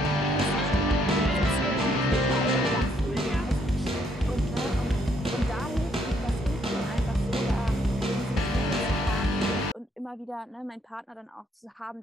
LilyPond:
<<
  \new Staff \with { instrumentName = "Lead electric guitar" } { \time 4/4 \key c \major \tempo 4 = 173 <g' g''>4. <d' d''>4. <e' e''>8 <f' f''>8 | <e' e''>8 <e' e''>8 <d' d''>4 <c' c''>4. <d' d''>8 | r1 | r1 |
r1 | r1 | r1 | }
  \new Staff \with { instrumentName = "Overdriven electric guitar" } { \clef bass \time 4/4 \key c \major <g, d g>4 <g, d g>2~ <g, d g>8 r8 | <c g c'>4. <c g c'>2~ <c g c'>8 | r1 | r1 |
r1 | r1 | r1 | }
  \new Staff \with { instrumentName = "Distorted electric guitar" } { \clef bass \time 4/4 \key c \major <g, d g>8 <g, d g>8 <g, d g>8 <g, d g>8 <g, d g>8 <g, d g>8 <g, d g>8 <g, d g>8 | <c g c'>8 <c g c'>8 <c g c'>8 <c g c'>8 <c g c'>8 <c g c'>8 <c g c'>8 <c g c'>8 | r1 | r1 |
r1 | r1 | <g, d g>4 <g, d g>8 <g, d g>8 <g, d g>4 <g, d g>8 <g, d g>8 | }
  \new Staff \with { instrumentName = "Distorted electric guitar" } { \clef bass \time 4/4 \key c \major <g, d g>8 <g, d g>8 <g, d g>8 <g, d g>8 <g, d g>8 <g, d g>8 <g, d g>8 <g, d g>8 | <c g c'>8 <c g c'>8 <c g c'>8 <c g c'>8 <c g c'>8 <c g c'>8 <c g c'>8 <c g c'>8 | r1 | r1 |
r1 | r1 | <g, d g>4 <g, d g>8 <g, d g>8 <g, d g>4 <g, d g>8 <g, d g>8 | }
  \new Staff \with { instrumentName = "Picked electric bass" } { \clef bass \time 4/4 \key c \major g,,4 g,,8 g,,8 g,,4 d,4 | c,8 a,8 c,8 c,8 c,8 c,8 c,8 a,,8 | g,,8 g,,8 g,,8 g,,8 g,,8 g,,8 f,8 g,,8 | g,,8 g,,8 g,,8 g,,8 g,,8 g,,8 b,,8 bes,,8 |
bes,,8 bes,,8 bes,,8 bes,,8 bes,,8 bes,,8 g,8 d,8 | c,8 c,8 c,8 c,8 c,8 c,8 c,8 c,8 | g,,8 g,,8 g,,8 g,,8 g,,8 g,,8 f,8 g,,8 | }
  \new DrumStaff \with { instrumentName = "Drums" } \drummode { \time 4/4 cymc4 <cymc sn>4 <cymc bd>8 bd8 <cymc sn>8 bd8 | <bd sn>4 sn4 <bd sn>8 sn8 sn8 sn8 | <hho bd>8 <hho bd>8 <hho sn>8 <hho bd>8 <hho bd>8 <hho bd>8 <hho sn>8 hho8 | <hho bd>8 <hho bd>8 <hho sn>8 <hho bd>8 <hho bd>8 <hho bd>8 <hho sn>8 <hho bd>8 |
hho8 <hho bd>8 <hho sn>8 <hho bd>8 <hho bd>8 <hho bd>8 <hho sn>8 hho8 | <hho bd>8 <hho bd>8 <hho sn>8 <hho bd>8 <hho bd>8 <hho bd>8 <hho sn>8 hho8 | <hho bd>8 <hho bd>8 <hho sn>8 <hho bd>8 <hho bd>8 <hho bd>8 <hho sn>8 hho8 | }
>>